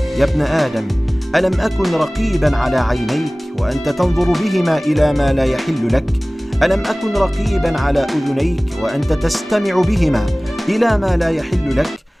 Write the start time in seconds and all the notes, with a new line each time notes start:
Already playing: A1 A3 C4 E4 G4 C5
0.16 closed hi-hat
0.28 kick, closed hi-hat
0.44 A3 C4 E4 G4 D5, closed hi-hat
0.59 snare, clap, closed hi-hat
0.76 closed hi-hat
0.90 A1, kick, closed hi-hat
1.08 kick, closed hi-hat
1.21 A3 C4 E4 G4, closed hi-hat
1.39 A1, closed hi-hat
1.53 A1 E5, kick, closed hi-hat
1.71 closed hi-hat
1.85 snare, clap, closed hi-hat
2.01 closed hi-hat
2.14 G1 B3 D4 F4 G4, closed hi-hat
2.33 closed hi-hat
2.45 B3 D4 F4 G4 F5, kick, closed hi-hat
2.66 closed hi-hat
2.78 F1, kick, closed hi-hat
2.92 B3 D4 F4 G4 G5, snare
2.96 closed hi-hat
3.09 snare, clap, closed hi-hat
3.26 closed hi-hat
3.40 closed hi-hat
3.58 A1, kick, closed hi-hat
3.69 B3 D4 F4 G4, closed hi-hat
3.73 E5
3.89 closed hi-hat
4.02 G1 D5, kick, closed hi-hat
4.21 closed hi-hat
4.35 snare, clap, closed hi-hat
4.51 closed hi-hat
4.65 closed hi-hat
4.83 closed hi-hat
4.94 A1 A3 C4 E4 C5, kick, closed hi-hat
4.98 G4
5.16 closed hi-hat
5.28 kick, closed hi-hat
5.44 A3 C4 E4 G4 D5, closed hi-hat
5.59 snare, clap, closed hi-hat
5.76 closed hi-hat
5.90 A1, kick, closed hi-hat
6.08 kick, closed hi-hat
6.21 A3 C4 E4 G4, closed hi-hat
6.39 A1, closed hi-hat
6.53 A1 E5, kick, closed hi-hat
6.71 closed hi-hat
6.85 snare, clap, closed hi-hat
7.01 closed hi-hat
7.14 G1 B3 D4 F4 G4, closed hi-hat
7.33 closed hi-hat
7.46 B3 D4 F4 G4 F5, kick, closed hi-hat
7.66 closed hi-hat
7.78 F1, kick, closed hi-hat
7.93 B3 D4 F4 G4 G5, snare, closed hi-hat
8.08 snare, clap, closed hi-hat
8.26 closed hi-hat
8.40 kick, closed hi-hat
8.58 A1, kick, closed hi-hat
8.69 B3 D4 F4 G4 E5, closed hi-hat
8.89 closed hi-hat
9.01 G1 D5, kick, closed hi-hat
9.21 closed hi-hat
9.35 snare, clap, closed hi-hat
9.51 closed hi-hat
9.65 closed hi-hat
9.83 kick, closed hi-hat
9.93 A1 A3 C4 E4 C5, kick, closed hi-hat
9.98 G4
10.16 closed hi-hat
10.28 kick, closed hi-hat
10.44 A3 C4 E4 G4 D5, closed hi-hat
10.59 snare, clap, closed hi-hat
10.76 closed hi-hat
10.90 A1, kick, closed hi-hat
11.08 kick, closed hi-hat
11.21 A3 C4 E4 G4, closed hi-hat
11.39 A1, closed hi-hat
11.53 A1 E5, kick, closed hi-hat
11.71 closed hi-hat
11.85 snare, clap, closed hi-hat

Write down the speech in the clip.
يا ابن آدم ألم أكن رقيبا على عينيك وأنت تنظر بهما إلى ما لا يحل لك؟ ألم أكن رقيبا على أذنيك وأنت تستمع بهما إلى ما لا يحل لك؟